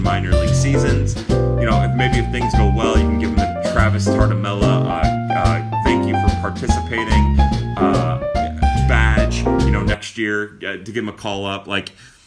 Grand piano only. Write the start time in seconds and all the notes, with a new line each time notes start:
0.05 F5
0.32 D5
0.73 B3 D4 F4 A4 B4
1.29 B3 D4 F4 G4 C5
1.58 D5
1.71 F5
1.99 G5
2.41 A5
2.54 G5
2.82 A#3 D4 D#4 G4
3.38 F5
3.55 D5
3.65 D#5
4.06 A3 C4 D#4 G4 C5
4.61 A3 C4 D#4 G4 D#5
4.90 G5
5.03 F5
5.30 G5
5.72 A5
5.86 G3 C4 D4 F4 A#5
6.14 G5
6.69 G#5
6.98 B5
7.12 A#5
7.39 G#5
7.79 G#3 C#4 D4 F#4
7.94 C#5
8.21 D5
8.35 F5
8.63 G5
9.17 D#5
9.45 A#3 C4 F4 G4 A#4
9.88 C5